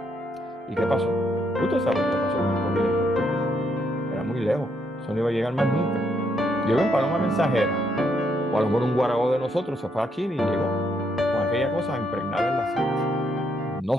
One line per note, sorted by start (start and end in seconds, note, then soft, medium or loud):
0.00 0.80 D3 medium
0.00 0.78 F3 soft
0.00 0.79 C4 medium
0.00 0.79 F4 medium
0.00 0.79 F5 medium
0.77 1.31 G2 soft
0.77 1.31 F3 soft
0.77 1.54 A#3 medium
0.77 1.53 A#4 medium
1.55 1.68 C4 medium
1.55 1.65 C5 medium
1.95 2.74 D4 medium
1.95 2.79 D5 medium
2.37 2.73 G2 soft
2.37 2.74 F3 soft
2.37 2.74 A#3 soft
2.76 3.16 A#3 medium
2.76 3.18 A#4 medium
3.16 4.34 C3 soft
3.16 4.34 D#3 soft
3.16 4.35 A#3 medium
3.16 4.74 C4 medium
3.16 4.73 C5 medium
5.58 7.16 A2 soft
5.58 7.17 G3 soft
5.58 7.94 A#3 medium
5.58 6.34 C#4 medium
5.58 6.40 C#5 medium
6.38 6.48 D4 medium
6.38 6.47 D5 medium
6.78 7.54 E4 medium
6.78 7.54 E5 medium
7.18 7.54 A2 soft
7.18 7.54 G3 soft
7.18 7.54 C#4 soft
7.58 7.95 C#4 medium
7.58 7.95 C#5 medium
7.97 8.51 D3 soft
7.97 8.51 F3 soft
7.97 8.51 C4 medium
7.97 9.54 D4 medium
7.97 9.54 D5 medium
10.38 12.74 G2 soft
10.38 12.74 F3 soft
10.38 12.74 A#3 medium
10.38 11.14 D4 medium
10.38 11.14 D5 medium
11.18 12.34 D4 medium
11.18 12.41 D5 medium
12.37 12.76 F4 medium
12.37 12.79 F5 medium
12.76 13.31 C3 soft
12.76 13.31 D#3 soft
12.76 13.31 A#3 medium
12.76 13.81 G4 medium
12.76 13.81 G5 medium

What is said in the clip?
¿Y qué pasó? Usted sabe lo que pasó con el COVID en Puerto Rico. Era muy lejos, eso no iba a llegar más nunca. Llegó en Paloma Mensajera, o a lo mejor un guarago de nosotros se fue a China y llegó con aquella cosa impregnada en las alas. No